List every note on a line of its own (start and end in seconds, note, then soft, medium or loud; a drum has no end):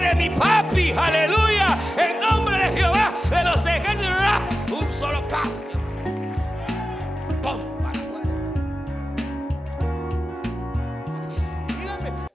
0.00 0.29 D#3 medium
0.00 0.30 A#3 medium
0.00 0.29 C#4 medium
0.00 2.26 C#4 medium
0.00 0.27 F#4 medium
0.00 0.44 F#4 loud
0.00 2.27 F#4 medium
0.00 2.28 F#4 medium
0.00 2.32 A#4 medium
0.00 4.77 A#4 medium
0.00 2.27 D#5 medium
0.00 2.27 F5 medium
0.00 4.77 C#6 medium
0.11 0.38 D#2 loud
0.11 kick loud
0.11 closed hi-hat medium
0.11 tambourine soft
0.28 0.74 A#3 soft
0.28 0.75 C#4 medium
0.28 0.74 F#4 medium
0.44 0.69 D#3 loud
0.44 1.07 A#4 loud
0.44 snare loud
0.44 closed hi-hat loud
0.44 tambourine medium
0.74 1.08 D#2 medium
0.74 1.35 D#3 medium
0.74 1.38 A#3 medium
0.74 1.38 C#4 medium
0.74 1.39 F#4 medium
0.74 kick loud
0.74 closed hi-hat medium
0.74 tambourine medium
1.06 1.31 D#3 loud
1.06 2.01 G#4 loud
1.06 closed hi-hat medium
1.06 tambourine medium
1.36 1.87 D#2 loud
1.36 1.66 D#3 medium
1.36 1.67 A#3 medium
1.36 1.69 C#4 medium
1.36 1.70 F#4 medium
1.36 kick medium
1.36 closed hi-hat medium
1.36 tambourine soft
1.67 2.30 D#3 medium
1.67 2.31 A#3 medium
1.67 2.31 C#4 medium
1.67 2.32 F#4 medium
1.67 snare loud
1.67 closed hi-hat medium
1.67 tambourine medium
1.99 4.15 A#4 medium
1.99 closed hi-hat medium
1.99 tambourine medium
2.17 closed hi-hat medium
2.17 tambourine soft
2.29 2.56 A#1 loud
2.29 2.79 A#2 medium
2.29 2.80 G#3 medium
2.29 4.76 C#4 medium
2.29 2.79 C#4 medium
2.29 4.77 F4 medium
2.29 4.77 G#4 medium
2.29 4.79 F5 medium
2.29 4.79 G#5 medium
2.29 kick loud
2.29 closed hi-hat loud
2.29 tambourine soft
2.33 2.77 F4 medium
2.33 4.78 A#4 medium
2.49 tambourine soft
2.61 3.01 A#1 loud
2.61 closed hi-hat medium
2.61 tambourine soft
2.78 3.24 G#3 medium
2.78 3.25 C#4 medium
2.78 3.24 F4 medium
2.78 kick loud
2.93 snare loud
2.93 closed hi-hat loud
2.93 tambourine medium
3.23 3.50 A#1 loud
3.23 3.85 A#2 medium
3.23 3.87 G#3 medium
3.23 3.88 C#4 medium
3.23 3.88 F4 medium
3.23 kick medium
3.23 closed hi-hat medium
3.23 tambourine medium
3.55 3.81 C#2 loud
3.55 kick loud
3.55 closed hi-hat medium
3.55 tambourine soft
3.86 4.12 B1 medium
3.86 4.16 A#2 medium
3.86 4.17 G#3 medium
3.86 4.19 C#4 medium
3.86 4.20 F4 medium
3.86 closed hi-hat medium
3.86 tambourine soft
4.05 tambourine soft
4.17 4.44 A#1 medium
4.17 4.80 A#2 medium
4.17 4.81 G#3 medium
4.17 4.82 C#4 medium
4.17 4.82 F4 medium
4.17 closed hi-hat medium
4.17 tambourine medium
4.36 closed hi-hat medium
4.49 4.64 F#1 medium
4.49 snare medium
4.49 closed hi-hat medium
4.49 tambourine medium
4.67 snare medium
4.67 closed hi-hat medium
4.79 5.57 G#1 medium
4.79 5.29 G#2 medium
4.79 5.29 F#3 medium
4.79 7.26 C#4 medium
4.79 5.29 C#4 medium
4.79 7.27 D#4 medium
4.79 5.27 D#4 medium
4.79 7.27 F#4 medium
4.79 6.05 G#4 loud
4.79 kick medium
4.79 closed hi-hat medium
4.84 7.28 A#4 medium
5.11 kick medium
5.11 closed hi-hat medium
5.29 5.74 F#3 soft
5.29 5.75 C#4 soft
5.29 5.74 D#4 medium
5.44 snare loud
5.44 closed hi-hat medium
5.74 6.07 G#1 medium
5.74 6.35 G#2 medium
5.74 6.37 F#3 medium
5.74 6.39 C#4 medium
5.74 6.39 D#4 medium
5.74 kick medium
5.74 closed hi-hat medium
6.05 6.31 G#2 loud
6.05 7.35 F#4 medium
6.05 closed hi-hat medium
6.36 6.62 G#1 medium
6.36 6.66 G#2 medium
6.36 6.68 F#3 medium
6.36 6.69 C#4 medium
6.36 6.70 D#4 medium
6.36 kick medium
6.36 closed hi-hat medium
6.68 6.93 A#1 medium
6.68 7.17 G#2 medium
6.68 7.17 F#3 medium
6.68 7.16 C#4 medium
6.68 7.14 D#4 medium
6.68 snare medium
6.68 closed hi-hat medium
7.00 7.31 F#1 medium
7.00 closed hi-hat medium
7.16 7.30 F#3 soft
7.16 7.31 C#4 soft
7.16 7.30 D#4 soft
7.16 closed hi-hat soft
7.28 8.07 G#1 medium
7.28 7.79 G#2 medium
7.28 7.80 F#3 medium
7.28 9.75 C#4 medium
7.28 9.76 D#4 medium
7.28 8.55 D#4 medium
7.28 9.77 F#4 medium
7.28 kick medium
7.28 closed hi-hat medium
7.32 7.80 C#4 medium
7.32 7.77 D#4 medium
7.32 9.78 C#5 medium
7.61 closed hi-hat medium
7.79 8.24 F#3 soft
7.79 8.25 C#4 soft
7.79 8.24 D#4 soft
7.79 kick medium
7.94 snare medium
7.94 closed hi-hat loud
8.23 8.50 G#1 medium
8.23 8.85 G#2 medium
8.23 8.87 F#3 medium
8.23 8.88 C#4 medium
8.23 8.89 D#4 medium
8.23 kick medium
8.23 closed hi-hat medium
8.55 8.81 F#1 medium
8.55 9.46 C#4 medium
8.55 kick medium
8.55 closed hi-hat medium
8.86 9.37 C#2 medium
8.86 9.16 G#2 soft
8.86 9.17 F#3 medium
8.86 9.18 C#4 medium
8.86 9.19 D#4 medium
8.86 closed hi-hat medium
9.17 9.66 G#2 medium
9.17 9.67 F#3 medium
9.17 9.66 C#4 medium
9.17 9.64 D#4 medium
9.17 snare loud
9.17 closed hi-hat medium
9.50 9.75 C#2 medium
9.50 kick medium
9.50 closed hi-hat medium
9.66 9.80 F#3 soft
9.66 9.81 C#4 soft
9.66 9.80 D#4 medium
9.66 closed hi-hat soft
9.78 10.31 D#2 medium
9.78 10.29 D#3 medium
9.78 10.30 A#3 medium
9.78 12.26 C#4 medium
9.78 12.26 F4 medium
9.78 12.27 F#4 medium
9.78 kick loud
9.78 closed hi-hat medium
9.82 10.30 C#4 medium
9.82 10.28 F#4 medium
9.82 12.28 A#4 medium
10.11 kick medium
10.11 closed hi-hat medium
10.29 10.74 A#3 soft
10.29 10.75 C#4 soft
10.29 10.75 F#4 medium
10.44 10.69 A#1 medium
10.44 snare medium
10.44 closed hi-hat loud
10.74 11.00 A#2 medium
10.74 11.36 D#3 medium
10.74 11.36 A#3 medium
10.74 11.38 C#4 medium
10.74 11.40 F#4 medium
10.74 kick medium
10.74 closed hi-hat medium
11.07 11.32 D#3 medium
11.07 closed hi-hat medium
11.36 11.69 D#2 medium
11.36 11.67 D#3 medium
11.36 11.69 A#3 medium
11.36 11.69 C#4 medium
11.36 11.70 F#4 medium
11.36 kick medium
11.36 closed hi-hat medium
11.68 11.94 C#2 medium
11.68 12.17 D#3 medium
11.68 12.18 A#3 medium
11.68 12.17 C#4 medium
11.68 12.15 F#4 medium
11.68 snare medium
11.68 closed hi-hat medium
12.00 12.28 C#2 medium
12.00 closed hi-hat medium
12.16 12.28 A#3 soft
12.16 12.28 C#4 medium
12.16 12.28 F#4 soft
12.16 closed hi-hat medium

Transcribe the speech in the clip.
de mi papi, aleluya, en nombre de Jehová, de los ejércitos. Un solo pau. ¡Pum! Para afuera, hermano. Ah, pues sí, dígame,